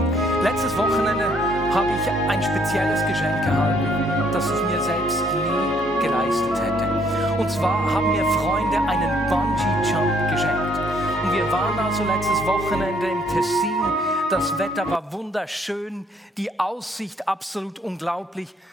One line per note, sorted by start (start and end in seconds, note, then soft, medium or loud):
0.00 0.15 A#3 medium
0.00 0.13 C4 medium
0.13 6.47 G#1 medium
0.13 0.71 C4 medium
0.13 1.30 D#4 medium
0.13 0.71 G#4 medium
0.13 1.30 C5 medium
0.13 1.38 D#5 medium
0.75 1.35 A#3 medium
0.75 1.33 G4 medium
1.33 2.40 C4 soft
1.33 2.41 F4 medium
1.33 1.89 F4 medium
1.33 1.89 G#4 medium
1.33 2.42 G#5 medium
1.89 2.41 D#4 medium
1.89 2.42 A#4 medium
2.41 5.46 C4 medium
2.41 3.46 D#4 medium
2.41 3.44 D#4 medium
2.41 3.46 C5 medium
2.41 3.48 G5 medium
3.46 4.96 G#2 medium
3.46 4.48 C#4 medium
3.46 4.47 F4 soft
3.46 5.47 G#4 medium
3.46 4.23 F5 medium
4.21 4.48 C#5 medium
4.47 6.47 F4 medium
4.47 4.99 G#4 medium
4.47 5.50 D#5 medium
4.99 5.50 F4 medium
5.49 6.00 C#4 medium
5.49 5.99 G#4 medium
5.49 6.49 G#4 soft
5.49 6.50 C#5 medium
6.00 8.55 A#3 soft
6.00 6.51 F4 medium
6.49 9.54 G1 medium
6.49 7.03 C#4 soft
6.49 7.58 E4 medium
6.49 7.58 A#4 medium
6.49 7.28 E5 medium
7.03 7.57 E4 medium
7.56 8.57 D#4 medium
7.56 8.59 D#4 medium
7.56 8.58 A#4 soft
7.56 8.61 C6 medium
8.59 9.56 A#3 medium
8.59 9.58 C#4 medium
8.59 9.58 C#4 soft
8.59 9.59 C#5 soft
8.59 8.86 A#5 medium
8.84 9.10 G#5 medium
9.09 9.35 G5 medium
9.34 9.58 A#5 medium
9.58 12.71 G#1 medium
9.58 11.07 G#2 medium
9.58 10.55 C4 soft
9.58 10.55 D#4 soft
9.58 10.55 F4 medium
9.58 10.56 C5 soft
9.58 10.09 G#5 medium
10.08 10.34 G5 medium
10.33 10.59 F5 medium
10.57 11.64 C4 soft
10.57 11.11 D#4 medium
10.57 11.67 F4 medium
10.57 11.10 C5 soft
10.57 11.68 D#5 medium
11.11 11.66 G#4 medium
11.11 11.66 A#4 medium
11.67 12.69 G#3 medium
11.67 12.72 D#4 medium
11.67 12.69 G#4 medium
11.67 12.20 G#4 medium
11.67 12.70 C6 medium
12.19 12.70 G4 medium
12.71 12.80 G#1 medium
12.71 12.80 C#4 medium
12.71 13.83 F4 medium
12.71 12.80 F4 soft
12.71 12.80 A#4 medium
12.71 13.84 A#5 medium
13.27 13.35 G#1 medium
13.27 13.37 C#4 soft
13.27 13.35 F4 soft
13.27 13.35 A#4 soft
13.82 13.92 G#1 medium
13.82 13.92 C#4 soft
13.82 14.35 D#4 medium
13.82 13.92 F4 soft
13.82 13.92 A#4 soft
13.82 14.59 D#6 medium
14.35 14.43 G#1 medium
14.35 14.86 C#4 medium
14.35 14.44 C#4 soft
14.35 14.46 F4 soft
14.35 14.44 A#4 soft
14.85 14.95 G#1 medium
14.85 14.95 C#4 medium
14.85 14.95 F4 medium
14.85 14.95 F4 soft
14.85 14.95 A#4 soft
14.85 14.95 C#6 medium